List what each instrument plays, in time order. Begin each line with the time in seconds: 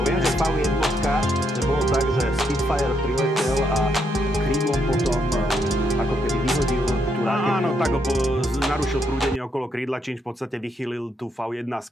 Already playing: 808-style bass G#1, harp G#3 C4 D#4 C5, accordion C5 F5 G#5 C6
0.06 harp C3, synth keys F4, closed hi-hat
0.25 harp F3, synth keys F4, clap, closed hi-hat, open hi-hat
0.32 808-style bass F1, closed hi-hat
0.38 closed hi-hat
0.45 harp C3, synth keys G4, closed hi-hat
0.55 808-style bass G1
0.64 808-style bass G#1, harp G#3, synth keys G#4, closed hi-hat
0.84 808-style bass D#1, harp C3, synth keys F4, clap, closed hi-hat
0.90 808-style bass G#1, closed hi-hat
0.97 closed hi-hat
1.03 808-style bass F1, harp C4, closed hi-hat
1.14 synth keys G#4
1.23 808-style bass F2, harp C3, synth keys F4, closed hi-hat
1.29 closed hi-hat
1.36 closed hi-hat
1.42 harp C5, closed hi-hat
1.49 closed hi-hat
1.55 closed hi-hat
1.62 808-style bass A#1, harp C#3, accordion A#4 C5, synth keys A#4, closed hi-hat
1.81 808-style bass C#2, harp F3, synth keys G4, closed hi-hat
1.88 808-style bass A#1, closed hi-hat
1.94 closed hi-hat
2.01 harp C#3, closed hi-hat
2.11 808-style bass C#3
2.20 808-style bass A#1, harp A#3, synth keys F4, closed hi-hat
2.39 harp C#3, synth keys G#4, clap, closed hi-hat
2.45 closed hi-hat
2.50 808-style bass C#2, closed hi-hat
2.55 closed hi-hat
2.59 808-style bass A#1, harp C4, synth keys G4, closed hi-hat
2.79 harp C#3, synth keys G#4, closed hi-hat
2.98 harp C#4, synth keys A#4
3.17 harp D#3, synth keys G4, accordion D#5 G5 G#5 C6, closed hi-hat
3.36 harp G3, synth keys G4, clap, open hi-hat
3.47 808-style bass G#1
3.57 harp D#3, synth keys G#4, closed hi-hat
3.76 808-style bass G#1, harp G#3, synth keys G#4, closed hi-hat
3.95 harp D#3, clap, closed hi-hat
4.15 808-style bass G#1, harp C4, synth keys G4, closed hi-hat
4.34 808-style bass G#1, harp D#3, synth keys G#4, closed hi-hat
4.54 harp D#4, closed hi-hat
4.61 closed hi-hat
4.67 closed hi-hat
4.73 808-style bass F1, harp C3, synth keys F4, accordion C5 F5, closed hi-hat
4.93 808-style bass C3, harp F3, synth keys F4, closed hi-hat
4.99 808-style bass F1, closed hi-hat
5.06 closed hi-hat
5.12 harp C3, closed hi-hat
5.32 808-style bass D#1, harp G#3, synth keys D#4, closed hi-hat
5.51 harp C3, synth keys G4, clap, closed hi-hat
5.57 closed hi-hat
5.62 808-style bass G#2, closed hi-hat
5.66 closed hi-hat
5.71 808-style bass G#1, harp C4, synth keys F4, closed hi-hat
5.90 harp C3, synth keys G4, closed hi-hat
6.09 synth keys G#4, harp C5
6.29 harp C3, synth keys F4, closed hi-hat
6.49 harp F3, synth keys F4, clap, closed hi-hat, open hi-hat
6.55 808-style bass F1, closed hi-hat
6.62 closed hi-hat
6.68 harp C3, synth keys G4, closed hi-hat
6.79 808-style bass G1
6.87 808-style bass G#1, harp G#3, synth keys G#4, closed hi-hat
7.07 harp C3, synth keys F4
7.26 harp C4
7.37 synth keys G#4
7.46 harp C3, synth keys F4
7.65 harp C5
7.85 808-style bass A#1, synth keys A#4, closed hi-hat
8.05 808-style bass C#2, synth keys G4, closed hi-hat
8.10 closed hi-hat
8.15 808-style bass A#1, closed hi-hat
8.20 closed hi-hat
8.24 closed hi-hat
8.34 808-style bass C#3
8.44 808-style bass A#1, synth keys F4, closed hi-hat
8.54 closed hi-hat
8.63 synth keys G#4, clap, closed hi-hat
8.73 808-style bass C#2
8.82 808-style bass A#1, synth keys G4, closed hi-hat
9.02 synth keys G#4, closed hi-hat
9.22 synth keys A#4, clap
9.32 808-style bass D#2